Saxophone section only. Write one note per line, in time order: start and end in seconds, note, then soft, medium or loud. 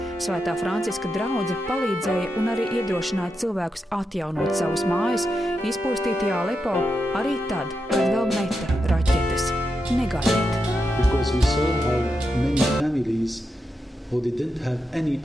0.00 0.84 A3 medium
0.00 0.84 C4 medium
0.00 0.85 F4 medium
0.88 2.01 C4 medium
0.88 1.66 G4 loud
1.67 2.05 A4 loud
2.05 3.57 A3 medium
2.05 3.57 C4 medium
2.05 3.61 F#4 medium
4.40 5.52 B3 medium
4.40 5.52 D4 medium
4.40 5.53 F4 medium
5.57 6.70 B3 medium
5.57 6.70 D4 medium
5.57 6.35 G4 loud
6.34 6.73 A4 loud
6.73 8.26 C4 medium
6.73 8.29 G4 medium
9.08 10.21 C4 medium
9.08 10.21 F4 medium
9.08 9.82 A4 loud
10.26 10.64 C#4 medium
10.26 10.64 E4 medium
10.26 10.62 A4 loud
10.66 11.39 C#4 medium
10.66 11.39 E4 medium
10.66 11.40 G4 loud
11.44 12.57 D4 medium
11.44 12.56 F4 medium
11.44 12.02 A4 loud
12.03 12.20 C5 medium
12.23 12.60 A#4 loud
12.62 12.80 F#4 medium
12.62 12.80 A4 medium
12.62 12.80 C5 loud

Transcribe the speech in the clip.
Svētā Franciska draudzene palīdzēja un arī iedrošināja cilvēkus atjaunot savus mājas, izpostītajā Lepo arī tad, kad vēl meta raķetes. Negaidīt. Because we saw how many families